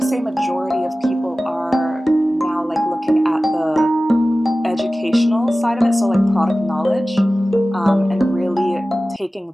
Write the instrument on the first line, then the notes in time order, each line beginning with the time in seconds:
kalimba
Already playing: D5 G#5
0.02 C4
0.37 G#5
0.71 F5
1.04 C4
1.39 D#5
1.72 C4 G5
2.07 D#4
2.41 C6
2.76 G#5
3.08 D#4
3.44 G5
3.76 D#4 A#5
4.10 A#3
4.46 G5
4.79 D#5
5.13 A#3
5.48 D5
5.81 A#3 F5
6.15 G3
6.50 D#5
6.85 C5
7.18 G3
7.53 A#4
7.86 G3 D5
8.21 C4
8.56 G#5
8.91 F5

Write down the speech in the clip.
to say majority of people are now like looking at the educational side of it, so like product knowledge, um, and really taking